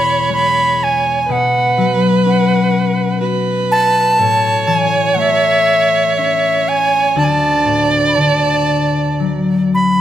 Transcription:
Already playing: harp E2 B2 E3, viola C#5, flute B5
0.29 harp G#3, flute B5
0.84 flute G#5
1.28 harp B2, viola B4
1.32 flute F#5
1.78 harp F#3
2.26 harp C#4, flute F#5
3.20 harp F#4, viola B4
3.72 flute A5
4.18 harp A2, viola C#5
4.67 harp E3, flute G#5
5.14 harp A3, flute F#5
5.19 flute E5
6.16 harp C#4, flute E5
6.69 flute G#5
7.16 harp D2, viola D5, flute A5
7.24 flute G#5
7.29 flute A5
7.65 harp A2
8.08 flute B5
8.16 harp D3, flute A5
9.20 harp F#3
9.75 flute B5

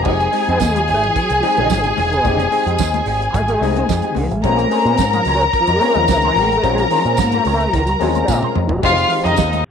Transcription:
0.04 picked electric bass F1, clav G#3 C4 D#4 G4, clean electric guitar G#3 D#4 G4, violin section G#4 G#5, kick, crash, muted conga
0.20 muted clean electric guitar stroke, closed hi-hat
0.32 clav G#3 C4 D#4 G#4, clean electric guitar G#3 D#4 G4, open hi-hat
0.47 picked electric bass F2, clean electric guitar G#3 D#4 G4, closed hi-hat
0.60 picked electric bass D#2, kick, snare, closed hi-hat, tambourine, muted conga
0.75 muted clean electric guitar stroke, closed hi-hat, muted conga, high conga
0.88 picked electric bass G#1, clean electric guitar G#3 D#4 G4, open hi-hat
1.03 muted clean electric guitar stroke, closed hi-hat
1.16 muted clean electric guitar stroke, kick, closed hi-hat, muted conga, low conga
1.30 picked electric bass C2, muted clean electric guitar stroke, closed hi-hat, muted conga
1.43 clav G3 C4 D#4 G#4, clean electric guitar G#3 D#4 G4, open hi-hat
1.48 clav G#3
1.57 picked electric bass A#1, clean electric guitar G#3 D#4 G4, closed hi-hat, high conga
1.70 picked electric bass G#1, muted clean electric guitar stroke, kick, snare, closed hi-hat, tambourine
1.84 clean electric guitar G#3 D#4 G4, closed hi-hat, muted conga, high conga
1.97 picked electric bass E1, muted clean electric guitar stroke, open hi-hat, high conga, low conga
2.13 muted clean electric guitar stroke, closed hi-hat
2.24 picked electric bass F1, clav G#3 C4 D#4 G4, clean electric guitar G#3 D#4 G4, kick, closed hi-hat
2.39 muted clean electric guitar stroke, closed hi-hat, muted conga
2.51 clav G#3 C4 D#4 G#4, clean electric guitar G#3 D#4 G4, open hi-hat
2.66 picked electric bass F2, clean electric guitar G#3 D#4 G4, closed hi-hat
2.78 picked electric bass D#2, kick, snare, closed hi-hat, tambourine, muted conga
2.94 muted clean electric guitar stroke, closed hi-hat, muted conga, high conga
3.06 picked electric bass G#1, clean electric guitar G#3 D#4 G4, open hi-hat
3.22 muted clean electric guitar stroke, closed hi-hat
3.34 picked electric bass G#1, muted clean electric guitar stroke, kick, closed hi-hat, muted conga, low conga
3.48 clean electric guitar G#3 D#4 G4, closed hi-hat, muted conga
3.61 picked electric bass C2, clav G3 C4 D#4 G#4, clean electric guitar G#3 D#4 G4, open hi-hat
3.68 clav G#3
3.76 muted clean electric guitar stroke, closed hi-hat, high conga
3.88 picked electric bass F2, muted clean electric guitar stroke, kick, snare, closed hi-hat, tambourine, muted conga
4.02 clean electric guitar G#3 D#4 G4, closed hi-hat, muted conga, high conga
4.15 picked electric bass C2, muted clean electric guitar stroke, open hi-hat, high conga, low conga
4.31 picked electric bass A1, muted clean electric guitar stroke, closed hi-hat
4.42 picked electric bass A#1, clav G#3 C4 C#4 F4, clean electric guitar C#4 G#4 C5, violin section A#4 A#5, kick, closed hi-hat, muted conga
4.58 muted clean electric guitar stroke, closed hi-hat, muted conga
4.70 clav G#3 C4 C#4 G#4, clean electric guitar C#4 G#4 C5, open hi-hat
4.85 picked electric bass A#2, clean electric guitar C#4 G#4 C5, closed hi-hat
4.98 picked electric bass G#2, kick, snare, closed hi-hat, tambourine, muted conga
5.13 muted clean electric guitar stroke, closed hi-hat, muted conga, high conga
5.25 picked electric bass C#2, clean electric guitar C#4 G#4 C5, open hi-hat
5.41 muted clean electric guitar stroke, closed hi-hat
5.53 kick, closed hi-hat, low conga
5.67 picked electric bass F2, muted clean electric guitar stroke, closed hi-hat, muted conga
5.80 clav G#3 C4 C#4 F4, clean electric guitar C#4 G#4 C5, open hi-hat
5.95 picked electric bass D#2, muted clean electric guitar stroke, closed hi-hat, high conga
6.08 picked electric bass C#2, muted clean electric guitar stroke, kick, snare, closed hi-hat, tambourine, muted conga
6.21 clean electric guitar C5, closed hi-hat, muted conga, high conga
6.25 clean electric guitar C#4 G#4
6.36 picked electric bass A1, muted clean electric guitar stroke, open hi-hat, high conga, low conga
6.52 muted clean electric guitar stroke, closed hi-hat
6.63 picked electric bass A#1, clav G#3 C4 C#4 F4, clean electric guitar C#4 G#4 C5, kick, closed hi-hat, muted conga
6.78 muted clean electric guitar stroke, closed hi-hat
6.90 clav G#3 C4 C#4 F4, clean electric guitar C#4 G#4 C5, open hi-hat
7.05 picked electric bass A#2, clean electric guitar C#4 G#4 C5, closed hi-hat
7.17 picked electric bass G#2, kick, snare, closed hi-hat, tambourine
7.32 muted clean electric guitar stroke, closed hi-hat, muted conga, high conga
7.45 picked electric bass C#2, clean electric guitar C#4 G#4 C5, open hi-hat, low conga
7.61 muted clean electric guitar stroke, closed hi-hat
7.73 picked electric bass C#2, muted clean electric guitar stroke, kick, closed hi-hat, muted conga, low conga
7.87 muted clean electric guitar stroke, closed hi-hat
8.00 picked electric bass D#2, clav G#3 C4 C#4 F4, clean electric guitar C#4 G#4 C5, open hi-hat
8.15 clean electric guitar C#4 G#4 C5, closed hi-hat, high conga
8.28 picked electric bass A#2, muted clean electric guitar stroke, kick, snare, tambourine, muted conga
8.43 clean electric guitar C#4 G#4 C5, high tom, high conga
8.56 picked electric bass F2, muted clean electric guitar stroke, mid tom, high conga, low conga
8.69 picked electric bass E1, muted clean electric guitar stroke, floor tom
8.82 picked electric bass F1, clav G#3 C4 D#4 G4, clean electric guitar G#3 D#4 G4, violin section F4 F5, kick, crash, muted conga
8.98 muted clean electric guitar stroke, closed hi-hat, muted conga
9.10 clean electric guitar G#3 D#4 G4, open hi-hat
9.24 picked electric bass F2, clean electric guitar G#3 D#4 G4, violin section D#4 D#5, closed hi-hat
9.36 picked electric bass D#2, kick, snare, closed hi-hat, tambourine
9.53 muted clean electric guitar stroke, closed hi-hat, muted conga, high conga

